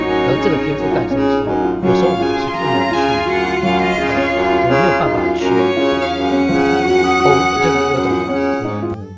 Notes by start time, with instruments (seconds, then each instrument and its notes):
Already playing: cello D#4, violin C#5
0.01 baritone saxophone F#2, felt piano F#4
0.37 baritone saxophone C#3, felt piano G#4
0.55 felt piano C#4
0.74 baritone saxophone F#2
0.91 felt piano F4
1.10 baritone saxophone C#3, felt piano C#4
1.46 baritone saxophone F#2, felt piano D#4
1.64 felt piano F4
1.82 baritone saxophone F#2, felt piano F#3, cello F4, violin C#5
2.03 violin F5
2.18 baritone saxophone C#3, felt piano F4
2.22 violin G#5
2.37 felt piano G#4, glockenspiel C6
2.48 violin C6
2.53 baritone saxophone F#2, violin A#5
2.74 felt piano C#4
2.90 baritone saxophone C#3, felt piano F4, violin G#5
3.25 baritone saxophone F#2, felt piano F#4
3.30 violin F#5
3.45 felt piano F#4
3.61 baritone saxophone F#2, felt piano F#3, violin F5
3.82 violin D#5
3.98 baritone saxophone C#3, felt piano G#4
4.16 felt piano C#4, violin C#5
4.34 baritone saxophone F#2
4.52 felt piano F4
4.70 baritone saxophone C#3, felt piano C#4
5.05 baritone saxophone F#2, felt piano D#4
5.24 felt piano F4
5.40 baritone saxophone F#2, cello C#4, felt piano F#4, violin A#4
5.59 violin C#5
5.76 baritone saxophone C#3, felt piano F4
5.94 felt piano G#4
6.02 violin F5
6.12 baritone saxophone F#2
6.29 felt piano C#4, violin F#5
6.49 baritone saxophone C#3, felt piano F3
6.85 baritone saxophone F#2, felt piano F#4
7.02 felt piano F#4, glockenspiel D#6
7.20 baritone saxophone F#2, felt piano F#4
7.56 baritone saxophone C#3, felt piano G#4
7.74 felt piano C#4
7.93 baritone saxophone F#2
8.11 felt piano F4
8.29 baritone saxophone C#3, felt piano C#4
8.64 baritone saxophone G#2, felt piano D#4
8.83 felt piano F4